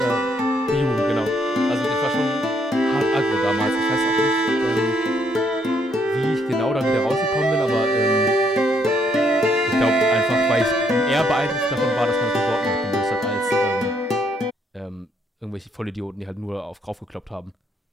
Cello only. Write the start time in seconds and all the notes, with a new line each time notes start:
Already playing: B4
0.39 A4
0.68 G4
1.27 F4
1.85 A4
2.73 G4
3.31 B4
3.60 A4
3.67 B4
3.75 A4
4.49 G4
4.78 F4
5.36 E4
5.65 F4
5.95 G4
6.83 C5
7.11 D5
7.41 E5
7.70 D5
8.57 C5
8.87 D5
9.16 E5
9.45 F5
9.73 E5
10.32 E5
10.61 D5
10.90 B4
11.49 D5
11.78 C5
11.92 B4
12.66 A4
12.95 B4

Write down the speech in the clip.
äh, die Jugend, genau. Also ich war schon hart aggro damals. Ich weiß auch nicht, ähm, wie ich genau da wieder rausgekommen bin, aber ähm, ich glaube einfach, weil ich eher beeindruckt davon war, dass man das mit Worten gelöst hat, als ähm, ähm, irgendwelche Vollidioten, die halt nur auf draufgekloppt haben.